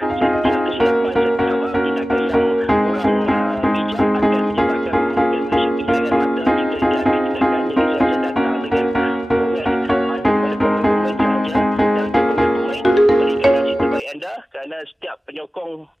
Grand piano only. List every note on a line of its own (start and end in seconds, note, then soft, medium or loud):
0.10 0.31 F5 medium
0.21 0.37 C4 medium
0.21 0.37 D#4 medium
0.21 0.37 F4 medium
0.21 0.37 G#4 medium
0.33 0.77 D#5 medium
0.44 0.69 C4 medium
0.44 0.69 D#4 medium
0.44 0.69 F4 medium
0.44 0.69 G#4 medium
0.80 1.04 A#3 medium
0.80 1.04 C#4 medium
0.80 1.04 F#4 medium
0.80 1.04 A#4 medium
1.15 1.31 A#3 medium
1.15 1.31 C#4 medium
1.15 1.32 F#4 medium
1.15 1.32 A#4 medium
1.39 1.63 A#3 medium
1.39 1.63 C#4 medium
1.39 1.63 F#4 medium
1.39 1.63 A#4 medium
1.74 1.98 A#3 medium
1.74 1.98 C#4 medium
1.74 1.99 F#4 medium
1.74 1.99 A#4 medium
2.10 2.26 A#3 medium
2.10 2.26 C#4 medium
2.10 2.26 F#4 medium
2.10 2.26 A#4 medium
2.33 2.58 A#3 medium
2.33 2.58 C#4 medium
2.33 2.58 F#4 medium
2.33 2.58 A#4 medium
2.69 2.93 G#3 medium
2.69 2.93 C4 medium
2.69 2.93 D#4 medium
2.69 2.93 G#4 medium
3.04 3.20 G#3 medium
3.04 3.20 C4 medium
3.04 3.20 D#4 medium
3.04 3.20 G#4 medium
3.28 3.52 G#3 medium
3.28 3.52 C4 medium
3.28 3.52 D#4 medium
3.28 3.52 G#4 medium
3.63 3.87 G#3 medium
3.63 3.88 C4 medium
3.63 3.88 D#4 medium
3.63 3.88 G#4 medium
3.99 4.15 G#3 medium
3.99 4.15 C4 medium
3.99 4.15 D#4 medium
3.99 4.15 G#4 medium
4.22 4.46 G#3 medium
4.22 4.47 C4 medium
4.22 4.47 D#4 medium
4.22 4.47 G#4 medium
4.57 4.82 A#3 medium
4.57 4.82 C#4 medium
4.57 4.82 F4 medium
4.57 4.82 G#4 medium
4.93 5.09 A#3 medium
4.93 5.09 C#4 medium
4.93 5.09 F4 medium
4.93 5.09 G#4 medium
5.17 5.41 A#3 medium
5.17 5.41 C#4 medium
5.17 5.41 F4 medium
5.17 5.41 G#4 medium
5.52 5.76 A#3 medium
5.52 5.76 C#4 medium
5.52 5.76 F4 medium
5.52 5.77 G#4 medium
5.88 6.04 A#3 medium
5.88 6.04 C#4 medium
5.88 6.04 F4 medium
5.88 6.04 A#4 medium
6.11 6.35 A#3 medium
6.11 6.35 C#4 medium
6.11 6.36 F4 medium
6.11 6.36 G#4 medium
6.46 6.71 C4 medium
6.46 6.71 D#4 medium
6.46 6.71 F4 medium
6.46 6.71 G#4 medium
6.82 6.98 C4 medium
6.82 6.98 D#4 medium
6.82 6.98 F4 medium
6.82 6.98 G#4 medium
7.06 7.30 C4 medium
7.06 7.30 D#4 medium
7.06 7.30 F4 medium
7.06 7.30 G#4 medium
7.41 7.65 C4 medium
7.41 7.65 D#4 medium
7.41 7.65 F4 medium
7.41 7.66 G#4 medium
7.76 7.93 C4 medium
7.76 7.93 D#4 medium
7.76 7.93 F4 medium
7.76 7.93 A#4 medium
8.00 8.24 C4 medium
8.00 8.25 D#4 medium
8.00 8.25 F4 medium
8.00 8.25 G#4 medium
8.36 8.60 A#3 medium
8.36 8.60 C#4 medium
8.36 8.60 F#4 medium
8.36 8.60 A#4 medium
8.71 8.87 A#3 medium
8.71 8.87 C#4 medium
8.71 8.87 F#4 medium
8.71 8.88 A#4 medium
8.95 9.19 A#3 medium
8.95 9.19 C#4 medium
8.95 9.19 F#4 medium
8.95 9.19 A#4 medium
9.30 9.54 A#3 medium
9.30 9.54 C#4 medium
9.30 9.54 F#4 medium
9.30 9.55 A#4 medium
9.65 9.82 A#3 medium
9.65 9.82 C#4 medium
9.65 9.82 F#4 medium
9.65 9.82 A#4 medium
9.89 10.13 A#3 medium
9.89 10.13 C#4 medium
9.89 10.13 F#4 medium
9.89 10.14 C#5 medium
10.25 10.49 G#3 medium
10.25 10.49 C4 medium
10.25 10.49 D#4 medium
10.25 10.49 G#4 loud
10.60 10.76 G#3 medium
10.60 10.76 C4 medium
10.60 10.76 D#4 medium
10.60 10.77 A#4 medium
10.84 11.08 G#3 medium
10.84 11.08 C4 medium
10.84 11.08 D#4 medium
10.84 11.08 G#4 medium
11.19 11.43 G#3 medium
11.19 11.43 C4 medium
11.19 11.44 D#4 medium
11.19 11.44 G#4 medium
11.55 11.71 G#3 medium
11.55 11.71 C4 medium
11.55 11.71 D#4 medium
11.55 11.71 G#4 medium
11.78 12.03 G#3 medium
11.78 12.03 C4 medium
11.78 12.03 D#4 medium
11.78 12.03 G#4 medium
12.14 12.30 A#3 medium
12.14 12.30 C#4 medium
12.14 12.30 F4 medium
12.14 12.30 G#4 loud
12.38 12.70 A#3 medium
12.38 12.70 C#4 medium
12.38 12.70 F4 medium
12.38 12.70 G#4 medium
12.85 13.01 A#3 medium
12.85 13.01 C#4 medium
12.85 13.01 F4 medium
12.85 13.01 G#4 medium
13.08 13.32 A#3 medium
13.08 13.33 C#4 medium
13.08 13.33 F4 medium
13.08 13.33 G#4 medium
13.44 13.68 A#3 medium
13.44 13.68 C#4 medium
13.44 13.68 F4 medium
13.44 13.68 G#4 medium
13.79 13.95 A#3 medium
13.79 13.95 C#4 medium
13.79 13.95 F4 medium
13.79 13.96 G#4 medium